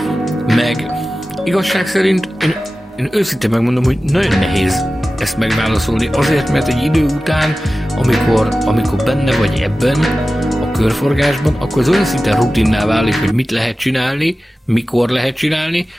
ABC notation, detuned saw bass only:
X:1
M:4/4
L:1/16
Q:"Swing 16ths" 1/4=126
K:Ebm
V:1 name="Detuned saw bass" clef=bass
z16 | z16 | E,,,8- E,,, B,,, E,,,6 | E,,,8- E,,, z6 z |
A,,,8- A,,, z3 A,,,4 | A,,,8- A,,, z6 z | G,,,8- G,,, D,, G,,,6 |]